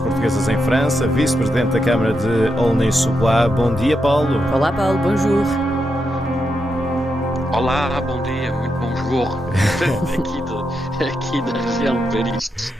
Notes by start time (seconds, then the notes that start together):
Already playing: F2 C3 C5
0.06 C#4
0.56 C4
1.09 C4
1.63 C#4
2.15 C4
4.20 C#4
4.71 C#4
6.25 C4
11.41 A#3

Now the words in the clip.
portuguesas em França, vice-presidente da Câmara de Aulnay-sous-Bois. Bom dia, Paulo. Olá, Paulo, bonjour. Olá, bom dia, muito bom jogo aqui, de, aqui da região de Paris.